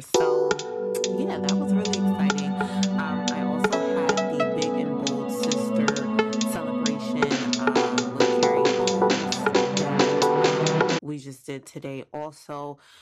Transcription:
0.14 3.69 G3 medium
0.14 10.99 B3 medium
0.14 3.71 F#4 medium
0.14 3.71 G4 medium
0.14 3.71 A4 medium
0.14 3.71 B4 medium
0.14 7.27 B4 medium
0.14 3.69 D5 medium
0.14 3.69 F#5 medium
0.14 1.92 A5 medium
0.14 closed hi-hat medium
0.22 3.73 G3 medium
0.51 cross-stick medium
0.51 closed hi-hat medium
0.58 4.81 F#5 medium
0.58 closed hi-hat medium
1.04 closed hi-hat medium
1.16 3.73 A5 medium
1.49 closed hi-hat medium
1.85 closed hi-hat soft
1.93 3.71 B5 medium
1.93 closed hi-hat medium
2.30 cross-stick medium
2.30 closed hi-hat medium
2.38 closed hi-hat medium
2.61 cross-stick soft
2.83 closed hi-hat medium
3.28 closed hi-hat medium
3.64 cross-stick medium
3.64 closed hi-hat soft
3.72 7.27 A3 medium
3.72 7.29 C#4 medium
3.72 7.29 A4 medium
3.72 7.29 B4 medium
3.72 7.27 C#5 medium
3.72 7.27 E5 medium
3.72 3.95 E5 loud
3.72 7.29 G#5 medium
3.72 5.50 G#5 medium
3.72 closed hi-hat medium
3.97 8.60 A3 medium
4.09 cross-stick soft
4.09 closed hi-hat medium
4.17 4.32 E5 medium
4.17 closed hi-hat medium
4.37 7.31 C#5 medium
4.37 4.54 E5 medium
4.62 closed hi-hat medium
5.07 closed hi-hat medium
5.43 closed hi-hat soft
5.52 closed hi-hat medium
5.88 cross-stick medium
5.88 closed hi-hat medium
5.96 closed hi-hat medium
6.19 7.24 A4 medium
6.19 cross-stick soft
6.33 closed hi-hat soft
6.41 closed hi-hat medium
6.86 closed hi-hat medium
7.22 cross-stick medium
7.22 closed hi-hat soft
7.31 10.85 G3 medium
7.31 10.99 B4 medium
7.31 10.85 D5 medium
7.31 10.85 F#5 medium
7.31 10.85 A5 medium
7.31 snare soft
7.31 riser medium
7.45 10.99 F#5 medium
7.53 open hi-hat loud
7.67 10.89 G3 medium
7.67 cross-stick medium
7.75 7.85 F#4 medium
7.75 7.85 G4 medium
7.75 7.85 A4 medium
7.75 7.85 B4 medium
7.75 snare soft
7.98 cross-stick soft
7.98 open hi-hat loud
8.20 8.41 F#4 medium
8.20 8.41 G4 medium
8.20 8.41 A4 medium
8.20 8.41 B4 medium
8.20 snare soft
8.43 8.55 F#4 medium
8.43 8.55 G4 medium
8.43 8.55 A4 medium
8.43 8.55 B4 loud
8.43 open hi-hat loud
8.55 8.98 F#4 medium
8.55 8.98 G4 medium
8.55 8.98 A4 medium
8.55 8.98 B4 medium
8.55 10.89 A5 medium
8.65 snare soft
8.87 open hi-hat loud
9.02 9.07 F#4 medium
9.02 9.07 G4 medium
9.02 9.07 A4 medium
9.02 9.07 B4 loud
9.10 snare medium
9.32 open hi-hat loud
9.46 cross-stick medium
9.55 9.65 F#4 medium
9.55 9.65 G4 medium
9.55 9.65 A4 medium
9.55 9.65 B4 loud
9.55 snare medium
9.77 open hi-hat loud
9.99 10.20 F#4 medium
9.99 10.20 G4 medium
9.99 10.20 A4 medium
9.99 10.20 B4 medium
9.99 snare medium
10.22 10.34 F#4 medium
10.22 10.34 G4 medium
10.22 10.34 A4 medium
10.22 10.34 B4 loud
10.22 open hi-hat loud
10.36 10.77 F#4 medium
10.36 10.77 G4 medium
10.36 10.77 A4 medium
10.36 10.77 B4 medium
10.44 snare medium
10.67 open hi-hat loud
10.81 10.87 F#4 medium
10.81 10.87 G4 medium
10.81 10.87 A4 medium
10.81 10.87 B4 loud
10.81 cross-stick medium
10.89 snare medium

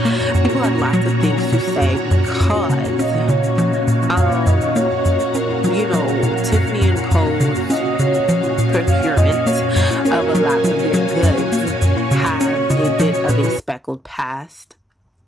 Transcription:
0.00 13.60 A#2 medium
0.00 13.60 C#4 medium
0.00 2.42 D#4 medium
0.00 2.44 F#4 medium
0.00 13.60 F#4 medium
0.00 13.60 C#5 medium
0.00 3.50 A#5 medium
0.05 0.19 A#3 medium
0.05 shaker medium
0.20 shaker soft
0.34 0.48 F#2 medium
0.34 shaker medium
0.49 high conga soft
0.49 shaker soft
0.64 0.78 C#4 medium
0.64 shaker medium
0.79 shaker soft
0.93 1.02 F#3 loud
0.93 shaker medium
1.08 shaker soft
1.23 1.31 F#3 medium
1.23 high conga soft
1.23 shaker medium
1.38 shaker soft
1.52 1.60 B2 medium
1.52 shaker medium
1.67 shaker soft
1.82 1.95 F#2 medium
1.82 shaker medium
1.97 high conga soft
1.97 shaker soft
2.11 2.25 F#2 loud
2.11 shaker medium
2.26 shaker soft
2.40 2.54 F#2 medium
2.40 11.85 F5 medium
2.40 shaker medium
2.55 high conga soft
2.70 2.83 C#3 medium
2.70 shaker medium
2.85 shaker soft
2.99 3.13 C#4 medium
2.99 3.31 D#5 loud
2.99 shaker medium
3.28 3.49 C#3 medium
3.28 3.88 C#5 loud
3.28 high conga soft
3.28 shaker medium
3.44 shaker soft
3.51 8.25 A#5 medium
3.58 3.72 F3 loud
3.58 shaker medium
3.73 shaker soft
3.87 4.08 A#2 medium
3.87 shaker medium
4.03 high conga soft
4.03 shaker soft
4.17 4.31 F#2 medium
4.17 4.48 F5 loud
4.17 shaker medium
4.32 shaker soft
4.46 4.60 F#2 loud
4.46 4.78 D#5 loud
4.46 shaker medium
4.61 shaker soft
4.76 4.89 A#3 medium
4.76 5.37 C#5 loud
4.76 high conga soft
4.76 shaker medium
5.05 5.19 F#2 medium
5.05 shaker medium
5.20 shaker soft
5.34 5.48 C#4 medium
5.34 6.82 A#4 medium
5.34 shaker medium
5.49 high conga soft
5.64 5.72 F#3 loud
5.64 shaker medium
5.79 shaker medium
5.93 6.02 F#3 medium
5.93 shaker medium
6.08 shaker soft
6.23 6.31 B2 medium
6.23 high conga soft
6.23 shaker medium
6.38 shaker medium
6.52 6.66 F#2 medium
6.52 shaker medium
6.67 shaker soft
6.82 6.95 F#2 loud
6.82 shaker medium
6.96 high conga soft
6.96 shaker medium
7.11 7.25 F#2 medium
7.11 shaker medium
7.40 7.54 C#3 medium
7.40 shaker medium
7.55 shaker medium
7.70 7.83 C#4 medium
7.70 8.01 D#5 loud
7.70 high conga soft
7.70 shaker medium
7.99 8.20 C#3 medium
7.99 8.58 C#5 loud
7.99 shaker medium
8.14 shaker medium
8.22 12.95 G#5 medium
8.29 8.42 F3 loud
8.29 shaker medium
8.43 high conga soft
8.43 shaker soft
8.58 8.79 A#2 medium
8.58 shaker medium
8.73 shaker soft
8.87 9.01 F#2 medium
8.87 9.19 F5 loud
8.87 shaker medium
9.03 shaker soft
9.17 9.31 F#2 loud
9.17 9.48 D#5 loud
9.17 high conga soft
9.17 shaker medium
9.32 shaker medium
9.46 9.60 A#3 medium
9.46 10.07 C#5 loud
9.46 shaker medium
9.76 9.89 F#2 medium
9.76 shaker medium
9.91 high conga soft
9.91 shaker soft
10.05 10.19 C#4 medium
10.05 11.53 A#4 medium
10.05 shaker medium
10.35 10.43 F#3 loud
10.35 shaker medium
10.50 shaker medium
10.64 10.72 F#3 medium
10.64 high conga soft
10.64 shaker medium
10.79 shaker soft
10.94 11.07 F#3 medium
10.94 shaker medium
11.08 shaker medium
11.23 11.31 F#2 loud
11.23 shaker medium
11.38 high conga soft
11.38 shaker soft
11.52 11.66 A#3 medium
11.52 shaker medium
11.67 shaker medium
11.82 11.95 F#2 medium
11.82 13.60 C#5 medium
11.82 shaker medium
11.97 high conga soft
12.11 12.25 C#3 medium
12.11 shaker medium
12.26 shaker soft
12.40 12.54 C#4 medium
12.40 12.71 C#5 loud
12.40 shaker medium
12.70 12.90 C#3 medium
12.70 13.00 D#5 loud
12.70 high conga soft
12.70 shaker medium
12.85 shaker soft
12.92 13.60 F#5 medium
12.99 13.13 F3 loud
12.99 13.30 C#5 loud
12.99 shaker medium
13.14 shaker soft
13.28 13.49 A#2 medium
13.28 13.60 B4 loud
13.28 shaker medium
13.43 high conga soft
13.43 shaker soft

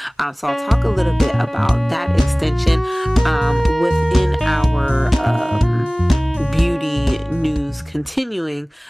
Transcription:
0.48 0.93 C#4 medium
0.71 0.91 A#1 medium
0.71 kick loud
0.71 closed hi-hat medium
0.96 1.15 A#1 loud
0.96 1.19 D#4 medium
1.20 1.44 C#4 medium
1.20 kick medium
1.20 snare medium
1.20 clap medium
1.20 closed hi-hat medium
1.34 1.43 A#2 medium
1.47 2.46 C#4 medium
1.58 1.67 G#2 medium
1.69 1.89 A#2 medium
1.69 kick loud
1.69 closed hi-hat medium
2.07 2.16 F2 medium
2.18 2.38 C#2 medium
2.18 kick loud
2.18 snare medium
2.18 clap medium
2.18 closed hi-hat medium
2.43 2.62 A#1 medium
2.43 2.70 F4 medium
2.67 2.78 A#1 loud
2.67 3.19 F#4 loud
2.67 kick loud
2.67 closed hi-hat medium
2.91 open hi-hat medium
3.05 3.14 G#1 medium
3.16 3.36 A#1 medium
3.16 4.39 A#4 loud
3.16 kick loud
3.16 snare loud
3.16 clap medium
3.16 closed hi-hat medium
3.41 3.60 A#1 medium
3.41 open hi-hat medium
3.65 kick medium
3.65 closed hi-hat medium
3.90 4.10 D#2 medium
3.90 open hi-hat medium
4.15 4.34 C#2 medium
4.15 kick loud
4.15 snare medium
4.15 clap medium
4.15 closed hi-hat medium
4.39 4.59 G#1 medium
4.39 4.91 D#4 medium
4.39 open hi-hat medium
4.64 4.83 A#1 medium
4.64 kick medium
4.64 closed hi-hat medium
4.88 5.08 A#1 loud
4.88 5.15 F4 medium
4.88 open hi-hat medium
5.12 5.65 D#4 medium
5.12 kick loud
5.12 snare loud
5.12 clap medium
5.12 closed hi-hat medium
5.26 5.35 A#2 loud
5.37 open hi-hat medium
5.51 5.60 G#2 medium
5.61 5.80 A#2 loud
5.61 6.14 F4 medium
5.61 kick medium
5.61 closed hi-hat medium
5.86 open hi-hat medium
5.99 6.08 F2 medium
6.10 6.29 C2 medium
6.10 6.38 D#4 medium
6.10 kick loud
6.10 snare medium
6.10 clap medium
6.10 closed hi-hat medium
6.34 6.59 G#1 medium
6.34 8.31 C#4 medium
6.34 open hi-hat medium
6.59 6.69 A#1 loud
6.59 kick loud
6.59 closed hi-hat medium
6.82 open hi-hat medium
6.96 7.05 A#1 medium
7.07 7.27 G#1 medium
7.07 kick loud
7.07 snare loud
7.07 clap medium
7.07 closed hi-hat medium
7.31 7.51 A#1 medium
7.31 open hi-hat medium
7.56 kick loud
7.56 closed hi-hat medium
7.69 7.78 A#1 medium
7.80 7.91 D#2 medium
7.80 open hi-hat medium
7.93 8.02 C#2 medium
8.05 8.15 D#2 medium
8.05 kick loud
8.05 snare soft
8.28 8.42 F#1 medium
8.28 mid tom medium
8.42 8.48 G#1 medium
8.42 floor tom medium

